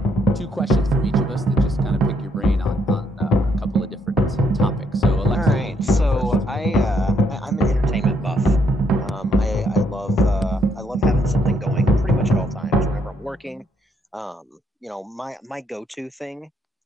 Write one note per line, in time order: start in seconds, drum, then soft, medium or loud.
0.05 taiko low-mid medium
0.05 taiko high soft
0.16 taiko low-mid medium
0.16 taiko high soft
0.27 taiko low-mid loud
0.27 taiko high medium
0.60 taiko high medium
0.70 taiko loud
0.70 taiko mid loud
0.70 taiko high medium
0.92 taiko mid loud
1.04 taiko high medium
1.14 taiko mid loud
1.14 taiko high medium
1.35 taiko mid medium
1.46 taiko mid medium
1.46 taiko high medium
1.57 taiko loud
1.57 taiko mid medium
1.57 taiko high medium
1.79 taiko mid medium
1.79 taiko high soft
1.89 taiko mid medium
1.89 taiko high medium
2.01 taiko mid loud
2.01 taiko high medium
2.34 taiko high soft
2.44 taiko medium
2.44 taiko high medium
2.66 taiko low-mid medium
2.78 taiko high soft
2.88 taiko low-mid medium
2.88 taiko high medium
3.20 taiko low-mid medium
3.20 taiko high medium
3.31 taiko loud
3.31 taiko low-mid loud
3.31 taiko high medium
3.55 taiko high soft
3.65 taiko high soft
3.75 taiko high medium
4.08 taiko high soft
4.17 taiko medium
4.17 taiko low-mid medium
4.17 taiko mid loud
4.17 taiko high medium
4.39 taiko low-mid medium
4.39 taiko mid loud
4.50 taiko high medium
4.60 taiko low-mid loud
4.60 taiko mid medium
4.60 taiko high medium
4.94 taiko high medium
5.03 taiko loud
5.03 taiko low-mid medium
5.03 taiko mid loud
5.03 taiko high medium
5.25 taiko low-mid loud
5.25 taiko mid medium
5.25 taiko high soft
5.37 taiko high soft
5.47 taiko low-mid loud
5.47 taiko mid loud
5.47 taiko high medium
5.79 taiko high soft
5.89 taiko loud
5.89 taiko low-mid medium
5.89 taiko high medium
6.12 taiko low-mid medium
6.23 taiko high soft
6.33 taiko low-mid loud
6.33 taiko high medium
6.55 taiko low-mid medium
6.65 taiko low-mid medium
6.65 taiko high medium
6.75 taiko loud
6.75 taiko low-mid medium
6.75 taiko high medium
6.97 taiko low-mid medium
6.97 taiko high soft
7.08 taiko low-mid medium
7.08 taiko high medium
7.18 taiko low-mid loud
7.18 taiko high medium
7.51 taiko high medium
7.61 taiko loud
7.61 taiko mid medium
7.61 taiko high medium
7.84 taiko mid loud
7.95 taiko high medium
8.04 taiko mid loud
8.04 taiko high medium
8.27 taiko mid medium
8.36 taiko mid medium
8.36 taiko high medium
8.46 taiko loud
8.46 taiko mid medium
8.46 taiko high medium
8.68 taiko mid medium
8.68 taiko high soft
8.79 taiko mid medium
8.79 taiko high soft
8.90 taiko mid loud
8.90 taiko high medium
9.24 taiko high medium
9.33 taiko medium
9.33 taiko high medium
9.54 taiko low-mid medium
9.66 taiko high medium
9.76 taiko low-mid loud
9.76 taiko high medium
10.08 taiko low-mid medium
10.08 taiko high medium
10.18 taiko loud
10.18 taiko low-mid medium
10.18 taiko high medium
10.41 taiko high soft
10.52 taiko high soft
10.63 taiko high medium
10.95 taiko high medium
11.03 taiko loud
11.03 taiko low-mid medium
11.03 taiko mid medium
11.03 taiko high medium
11.14 taiko low-mid medium
11.14 taiko mid medium
11.24 taiko low-mid medium
11.24 taiko mid medium
11.35 taiko low-mid medium
11.35 taiko mid medium
11.35 taiko high soft
11.45 taiko low-mid medium
11.45 taiko mid medium
11.45 taiko high medium
11.66 taiko low-mid medium
11.66 taiko mid medium
11.77 taiko low-mid medium
11.77 taiko mid medium
11.77 taiko high medium
11.87 taiko loud
11.87 taiko low-mid loud
11.87 taiko mid loud
11.87 taiko high medium
12.09 taiko low-mid loud
12.09 taiko mid medium
12.09 taiko high medium
12.20 taiko low-mid medium
12.20 taiko mid medium
12.20 taiko high medium
12.30 taiko low-mid loud
12.30 taiko mid loud
12.30 taiko high medium
12.63 taiko high soft
12.72 taiko medium
12.72 taiko low-mid loud
12.72 taiko mid loud
12.72 taiko high medium